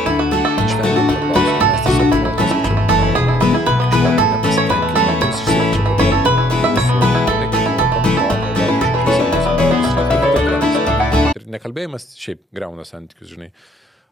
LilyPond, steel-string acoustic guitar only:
\new Staff \with { instrumentName = "Steel-string acoustic guitar" } { \time 4/4 \key a \major \tempo 4 = 233 << { r4 <d a d' fis'>4 r4 <d a d' fis'>8 <d' fis'>8 | r4 <d a d' fis'>4 r4 <d a d' fis'>8 <d' fis'>8 | r4 <e a cis' e'>8 <cis' e'>8 r4 <e a cis' e'>4 | r4 <e gis b e'>8 <b e'>8 r4 <e gis b e'>4 |
r4 <e a cis' e'>4 r4 <e a cis' e'>4 | r4 <e a cis' e'>4 r4 <e a cis' e'>8 <cis' e'>8 | r4 <e gis b e'>8 <b e'>8 r4 <e gis b e'>4 | r4 <e a cis' e'>8 <cis' e'>8 r4 <e a cis' e'>8 <cis' e'>8 |
r4 <e a cis' e'>8 <cis' e'>8 r4 <e a cis' e'>8 <cis' e'>8 | r4 <e gis b e'>8 <b e'>8 r2 | r4 <d a d' e'>4 r4 <d a d' e'>8 <d' e'>8 | } \\ { d2 a,2 | d2 a,2 | a,2 e,2 | e,2 b,2 |
a,2 e,2 | a,2 e,2 | e,2 b,2 | a,2 e,2 |
a,2 e,2 | e,2 b,4 cis4 | d2 a,2 | } >> }